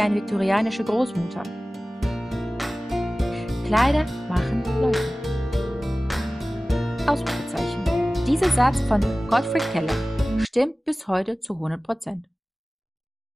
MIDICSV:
0, 0, Header, 1, 6, 480
1, 0, Start_track
1, 0, Tempo, 583090
1, 1672, Time_signature, 4, 2, 24, 8
1, 8602, End_track
2, 0, Start_track
2, 0, Title_t, "Felt piano"
2, 0, Program_c, 0, 0
2, 1661, Note_on_c, 0, 58, 69
2, 1667, Note_on_c, 0, 62, 53
2, 1670, Note_on_c, 0, 65, 60
2, 1677, Note_on_c, 0, 74, 75
2, 1835, Control_c, 0, 64, 127
2, 2394, Note_off_c, 0, 58, 0
2, 2397, Note_off_c, 0, 62, 0
2, 2399, Note_off_c, 0, 65, 0
2, 2402, Note_off_c, 0, 74, 0
2, 2622, Note_on_c, 0, 58, 68
2, 2629, Note_on_c, 0, 62, 64
2, 2633, Note_on_c, 0, 65, 57
2, 2636, Note_on_c, 0, 74, 81
2, 3355, Note_off_c, 0, 58, 0
2, 3358, Note_off_c, 0, 62, 0
2, 3360, Note_off_c, 0, 65, 0
2, 3362, Note_off_c, 0, 74, 0
2, 3585, Note_on_c, 0, 58, 66
2, 3588, Note_on_c, 0, 64, 59
2, 3595, Note_on_c, 0, 67, 64
2, 3600, Note_on_c, 0, 72, 79
2, 3602, Control_c, 0, 64, 0
2, 3751, Control_c, 0, 64, 127
2, 4316, Note_off_c, 0, 58, 0
2, 4317, Note_off_c, 0, 64, 0
2, 4321, Note_off_c, 0, 67, 0
2, 4324, Note_off_c, 0, 72, 0
2, 4541, Note_on_c, 0, 58, 70
2, 4546, Note_on_c, 0, 64, 65
2, 4552, Note_on_c, 0, 67, 58
2, 4557, Note_on_c, 0, 74, 77
2, 5274, Note_off_c, 0, 58, 0
2, 5276, Note_off_c, 0, 64, 0
2, 5279, Note_off_c, 0, 67, 0
2, 5282, Note_off_c, 0, 74, 0
2, 5504, Note_on_c, 0, 58, 70
2, 5511, Note_on_c, 0, 62, 60
2, 5516, Note_on_c, 0, 65, 61
2, 5522, Control_c, 0, 64, 0
2, 5522, Note_on_c, 0, 74, 77
2, 5641, Control_c, 0, 64, 127
2, 6235, Note_off_c, 0, 58, 0
2, 6238, Note_off_c, 0, 62, 0
2, 6241, Note_off_c, 0, 65, 0
2, 6244, Note_off_c, 0, 74, 0
2, 6461, Note_on_c, 0, 58, 68
2, 6465, Note_on_c, 0, 62, 64
2, 6470, Note_on_c, 0, 65, 63
2, 6477, Note_on_c, 0, 74, 76
2, 7193, Note_off_c, 0, 58, 0
2, 7195, Note_off_c, 0, 62, 0
2, 7197, Note_off_c, 0, 65, 0
2, 7201, Note_off_c, 0, 74, 0
2, 7423, Note_on_c, 0, 57, 67
2, 7429, Note_on_c, 0, 61, 58
2, 7434, Note_on_c, 0, 64, 65
2, 7439, Note_on_c, 0, 73, 80
2, 7442, Control_c, 0, 64, 0
2, 7571, Control_c, 0, 64, 127
2, 8153, Note_off_c, 0, 57, 0
2, 8156, Note_off_c, 0, 61, 0
2, 8159, Note_off_c, 0, 64, 0
2, 8161, Note_off_c, 0, 73, 0
2, 8378, Note_on_c, 0, 57, 78
2, 8383, Note_on_c, 0, 61, 70
2, 8389, Note_on_c, 0, 64, 77
2, 8395, Note_on_c, 0, 73, 89
2, 8602, Note_off_c, 0, 57, 0
2, 8602, Note_off_c, 0, 61, 0
2, 8602, Note_off_c, 0, 64, 0
2, 8602, Note_off_c, 0, 73, 0
2, 8602, End_track
3, 0, Start_track
3, 0, Title_t, "Nylon-string guitar"
3, 0, Program_c, 1, 24
3, 0, Note_on_c, 1, 62, 83
3, 209, Note_off_c, 1, 62, 0
3, 227, Note_on_c, 1, 58, 72
3, 1397, Note_off_c, 1, 58, 0
3, 1673, Note_on_c, 1, 62, 77
3, 1904, Note_on_c, 1, 64, 76
3, 1920, Note_off_c, 1, 62, 0
3, 2151, Note_on_c, 1, 62, 85
3, 2155, Note_off_c, 1, 64, 0
3, 2398, Note_on_c, 1, 65, 93
3, 2399, Note_off_c, 1, 62, 0
3, 2618, Note_off_c, 1, 65, 0
3, 2644, Note_on_c, 1, 65, 91
3, 2861, Note_off_c, 1, 65, 0
3, 3604, Note_on_c, 1, 67, 79
3, 3839, Note_off_c, 1, 67, 0
3, 3843, Note_on_c, 1, 69, 91
3, 4077, Note_off_c, 1, 69, 0
3, 4080, Note_on_c, 1, 67, 83
3, 4309, Note_off_c, 1, 67, 0
3, 4312, Note_on_c, 1, 70, 96
3, 4538, Note_off_c, 1, 70, 0
3, 4548, Note_on_c, 1, 70, 83
3, 4773, Note_off_c, 1, 70, 0
3, 5521, Note_on_c, 1, 62, 99
3, 5740, Note_off_c, 1, 62, 0
3, 5756, Note_on_c, 1, 64, 89
3, 5993, Note_on_c, 1, 62, 96
3, 6001, Note_off_c, 1, 64, 0
3, 6215, Note_off_c, 1, 62, 0
3, 6234, Note_on_c, 1, 65, 101
3, 6465, Note_off_c, 1, 65, 0
3, 6475, Note_on_c, 1, 65, 101
3, 6920, Note_off_c, 1, 65, 0
3, 6955, Note_on_c, 1, 62, 82
3, 7128, Note_off_c, 1, 62, 0
3, 7138, Note_on_c, 1, 62, 65
3, 7190, Note_off_c, 1, 62, 0
3, 7196, Note_on_c, 1, 61, 84
3, 8602, Note_off_c, 1, 61, 0
3, 8602, End_track
4, 0, Start_track
4, 0, Title_t, "Steel-string acoustic guitar"
4, 0, Program_c, 2, 25
4, 0, Note_on_c, 2, 43, 69
4, 0, Note_on_c, 2, 58, 58
4, 0, Note_on_c, 2, 62, 56
4, 0, Note_on_c, 2, 67, 62
4, 227, Note_off_c, 2, 62, 0
4, 230, Note_on_c, 2, 62, 54
4, 460, Note_off_c, 2, 67, 0
4, 470, Note_on_c, 2, 67, 68
4, 712, Note_on_c, 2, 55, 66
4, 944, Note_off_c, 2, 62, 0
4, 947, Note_on_c, 2, 62, 56
4, 1188, Note_off_c, 2, 58, 0
4, 1192, Note_on_c, 2, 58, 62
4, 1430, Note_off_c, 2, 62, 0
4, 1434, Note_on_c, 2, 62, 53
4, 1663, Note_off_c, 2, 43, 0
4, 1667, Note_on_c, 2, 46, 73
4, 1670, Note_off_c, 2, 67, 0
4, 1674, Note_on_c, 2, 70, 52
4, 1725, Note_off_c, 2, 55, 0
4, 1903, Note_off_c, 2, 58, 0
4, 1907, Note_on_c, 2, 58, 55
4, 2139, Note_off_c, 2, 62, 0
4, 2142, Note_on_c, 2, 62, 55
4, 2379, Note_off_c, 2, 70, 0
4, 2383, Note_on_c, 2, 70, 59
4, 2628, Note_on_c, 2, 53, 60
4, 2857, Note_off_c, 2, 62, 0
4, 2867, Note_on_c, 2, 62, 56
4, 3114, Note_off_c, 2, 58, 0
4, 3117, Note_on_c, 2, 58, 53
4, 3341, Note_off_c, 2, 62, 0
4, 3351, Note_on_c, 2, 62, 59
4, 3591, Note_off_c, 2, 46, 0
4, 3593, Note_on_c, 2, 48, 79
4, 3599, Note_off_c, 2, 70, 0
4, 3602, Note_on_c, 2, 67, 54
4, 3643, Note_off_c, 2, 53, 0
4, 3644, Note_off_c, 2, 62, 0
4, 3823, Note_off_c, 2, 58, 0
4, 3826, Note_on_c, 2, 58, 59
4, 4075, Note_on_c, 2, 64, 58
4, 4304, Note_off_c, 2, 67, 0
4, 4314, Note_on_c, 2, 67, 66
4, 4551, Note_on_c, 2, 55, 63
4, 4783, Note_off_c, 2, 64, 0
4, 4793, Note_on_c, 2, 64, 56
4, 5034, Note_off_c, 2, 58, 0
4, 5037, Note_on_c, 2, 58, 62
4, 5261, Note_off_c, 2, 64, 0
4, 5271, Note_on_c, 2, 64, 57
4, 5513, Note_off_c, 2, 48, 0
4, 5513, Note_off_c, 2, 67, 0
4, 5517, Note_on_c, 2, 46, 80
4, 5523, Note_on_c, 2, 70, 60
4, 5564, Note_off_c, 2, 55, 0
4, 5564, Note_off_c, 2, 64, 0
4, 5749, Note_off_c, 2, 58, 0
4, 5752, Note_on_c, 2, 58, 53
4, 5989, Note_on_c, 2, 62, 53
4, 6223, Note_off_c, 2, 70, 0
4, 6233, Note_on_c, 2, 70, 68
4, 6469, Note_on_c, 2, 53, 67
4, 6696, Note_off_c, 2, 62, 0
4, 6706, Note_on_c, 2, 62, 60
4, 6939, Note_off_c, 2, 58, 0
4, 6949, Note_on_c, 2, 58, 60
4, 7188, Note_off_c, 2, 62, 0
4, 7419, Note_off_c, 2, 46, 0
4, 7422, Note_on_c, 2, 45, 80
4, 7424, Note_off_c, 2, 70, 0
4, 7427, Note_on_c, 2, 69, 61
4, 7482, Note_off_c, 2, 53, 0
4, 7482, Note_off_c, 2, 58, 0
4, 7664, Note_on_c, 2, 61, 53
4, 7904, Note_on_c, 2, 64, 53
4, 8134, Note_off_c, 2, 69, 0
4, 8144, Note_on_c, 2, 69, 69
4, 8385, Note_on_c, 2, 57, 68
4, 8602, Note_off_c, 2, 45, 0
4, 8602, Note_off_c, 2, 57, 0
4, 8602, Note_off_c, 2, 61, 0
4, 8602, Note_off_c, 2, 64, 0
4, 8602, Note_off_c, 2, 69, 0
4, 8602, End_track
5, 0, Start_track
5, 0, Title_t, "Upright bass"
5, 0, Program_c, 3, 32
5, 1666, Note_on_c, 3, 34, 97
5, 1865, Note_off_c, 3, 34, 0
5, 1903, Note_on_c, 3, 34, 93
5, 2212, Note_off_c, 3, 34, 0
5, 2388, Note_on_c, 3, 34, 78
5, 2587, Note_off_c, 3, 34, 0
5, 2633, Note_on_c, 3, 33, 79
5, 2829, Note_off_c, 3, 33, 0
5, 2869, Note_on_c, 3, 34, 93
5, 3104, Note_off_c, 3, 34, 0
5, 3104, Note_on_c, 3, 36, 103
5, 3304, Note_off_c, 3, 36, 0
5, 3352, Note_on_c, 3, 34, 80
5, 3549, Note_off_c, 3, 34, 0
5, 3589, Note_on_c, 3, 36, 89
5, 3787, Note_off_c, 3, 36, 0
5, 3835, Note_on_c, 3, 36, 84
5, 4139, Note_off_c, 3, 36, 0
5, 4312, Note_on_c, 3, 36, 93
5, 4509, Note_off_c, 3, 36, 0
5, 4553, Note_on_c, 3, 34, 92
5, 4749, Note_off_c, 3, 34, 0
5, 4791, Note_on_c, 3, 36, 85
5, 4988, Note_off_c, 3, 36, 0
5, 5034, Note_on_c, 3, 38, 92
5, 5230, Note_off_c, 3, 38, 0
5, 5272, Note_on_c, 3, 33, 93
5, 5469, Note_off_c, 3, 33, 0
5, 5513, Note_on_c, 3, 34, 84
5, 5709, Note_off_c, 3, 34, 0
5, 5751, Note_on_c, 3, 34, 95
5, 6056, Note_off_c, 3, 34, 0
5, 6231, Note_on_c, 3, 34, 88
5, 6428, Note_off_c, 3, 34, 0
5, 6474, Note_on_c, 3, 33, 89
5, 6669, Note_off_c, 3, 33, 0
5, 6711, Note_on_c, 3, 34, 95
5, 6907, Note_off_c, 3, 34, 0
5, 6949, Note_on_c, 3, 36, 92
5, 7146, Note_off_c, 3, 36, 0
5, 7185, Note_on_c, 3, 31, 93
5, 7384, Note_off_c, 3, 31, 0
5, 7427, Note_on_c, 3, 33, 94
5, 7625, Note_off_c, 3, 33, 0
5, 7668, Note_on_c, 3, 33, 85
5, 7973, Note_off_c, 3, 33, 0
5, 8145, Note_on_c, 3, 33, 90
5, 8387, Note_off_c, 3, 33, 0
5, 8387, Note_on_c, 3, 31, 98
5, 8584, Note_off_c, 3, 31, 0
5, 8602, End_track
6, 0, Start_track
6, 0, Title_t, "Drums"
6, 1668, Note_on_c, 9, 36, 100
6, 1670, Note_on_c, 9, 54, 26
6, 1750, Note_off_c, 9, 36, 0
6, 1753, Note_off_c, 9, 54, 0
6, 1918, Note_on_c, 9, 54, 29
6, 2001, Note_off_c, 9, 54, 0
6, 2148, Note_on_c, 9, 39, 102
6, 2159, Note_on_c, 9, 54, 84
6, 2230, Note_off_c, 9, 39, 0
6, 2241, Note_off_c, 9, 54, 0
6, 2394, Note_on_c, 9, 54, 41
6, 2476, Note_off_c, 9, 54, 0
6, 2632, Note_on_c, 9, 54, 38
6, 2633, Note_on_c, 9, 36, 101
6, 2715, Note_off_c, 9, 36, 0
6, 2715, Note_off_c, 9, 54, 0
6, 2879, Note_on_c, 9, 54, 43
6, 2961, Note_off_c, 9, 54, 0
6, 3111, Note_on_c, 9, 39, 114
6, 3113, Note_on_c, 9, 54, 76
6, 3194, Note_off_c, 9, 39, 0
6, 3195, Note_off_c, 9, 54, 0
6, 3354, Note_on_c, 9, 54, 48
6, 3437, Note_off_c, 9, 54, 0
6, 3591, Note_on_c, 9, 36, 105
6, 3601, Note_on_c, 9, 54, 24
6, 3674, Note_off_c, 9, 36, 0
6, 3683, Note_off_c, 9, 54, 0
6, 3847, Note_on_c, 9, 54, 30
6, 3929, Note_off_c, 9, 54, 0
6, 4071, Note_on_c, 9, 39, 102
6, 4084, Note_on_c, 9, 54, 71
6, 4153, Note_off_c, 9, 39, 0
6, 4166, Note_off_c, 9, 54, 0
6, 4316, Note_on_c, 9, 54, 41
6, 4399, Note_off_c, 9, 54, 0
6, 4555, Note_on_c, 9, 36, 88
6, 4558, Note_on_c, 9, 54, 42
6, 4637, Note_off_c, 9, 36, 0
6, 4640, Note_off_c, 9, 54, 0
6, 4801, Note_on_c, 9, 54, 42
6, 4884, Note_off_c, 9, 54, 0
6, 5031, Note_on_c, 9, 39, 112
6, 5039, Note_on_c, 9, 54, 78
6, 5113, Note_off_c, 9, 39, 0
6, 5121, Note_off_c, 9, 54, 0
6, 5279, Note_on_c, 9, 54, 49
6, 5362, Note_off_c, 9, 54, 0
6, 5512, Note_on_c, 9, 36, 106
6, 5595, Note_off_c, 9, 36, 0
6, 5748, Note_on_c, 9, 54, 56
6, 5762, Note_off_c, 9, 54, 0
6, 5762, Note_on_c, 9, 54, 32
6, 5844, Note_off_c, 9, 54, 0
6, 5990, Note_on_c, 9, 39, 106
6, 6004, Note_on_c, 9, 54, 87
6, 6072, Note_off_c, 9, 39, 0
6, 6086, Note_off_c, 9, 54, 0
6, 6231, Note_on_c, 9, 54, 66
6, 6234, Note_off_c, 9, 54, 0
6, 6234, Note_on_c, 9, 54, 46
6, 6316, Note_off_c, 9, 54, 0
6, 6470, Note_on_c, 9, 54, 44
6, 6474, Note_on_c, 9, 36, 99
6, 6552, Note_off_c, 9, 54, 0
6, 6557, Note_off_c, 9, 36, 0
6, 6712, Note_on_c, 9, 54, 56
6, 6714, Note_off_c, 9, 54, 0
6, 6714, Note_on_c, 9, 54, 42
6, 6797, Note_off_c, 9, 54, 0
6, 6949, Note_on_c, 9, 54, 79
6, 6950, Note_on_c, 9, 39, 122
6, 7031, Note_off_c, 9, 54, 0
6, 7032, Note_off_c, 9, 39, 0
6, 7188, Note_on_c, 9, 54, 64
6, 7193, Note_off_c, 9, 54, 0
6, 7193, Note_on_c, 9, 54, 53
6, 7275, Note_off_c, 9, 54, 0
6, 7429, Note_on_c, 9, 36, 99
6, 7430, Note_on_c, 9, 54, 27
6, 7512, Note_off_c, 9, 36, 0
6, 7513, Note_off_c, 9, 54, 0
6, 7669, Note_on_c, 9, 54, 65
6, 7751, Note_off_c, 9, 54, 0
6, 7907, Note_on_c, 9, 39, 110
6, 7915, Note_on_c, 9, 54, 75
6, 7990, Note_off_c, 9, 39, 0
6, 7998, Note_off_c, 9, 54, 0
6, 8145, Note_on_c, 9, 39, 83
6, 8146, Note_on_c, 9, 54, 62
6, 8147, Note_off_c, 9, 54, 0
6, 8147, Note_on_c, 9, 54, 44
6, 8227, Note_off_c, 9, 39, 0
6, 8229, Note_off_c, 9, 54, 0
6, 8385, Note_on_c, 9, 54, 43
6, 8389, Note_on_c, 9, 36, 98
6, 8468, Note_off_c, 9, 54, 0
6, 8471, Note_off_c, 9, 36, 0
6, 8602, End_track
0, 0, End_of_file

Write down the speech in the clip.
eine viktorianische Großmutter. Kleider machen Leute. Ausrufezeichen. Dieser Satz von Gottfried Keller stimmt bis heute zu 100 Prozent.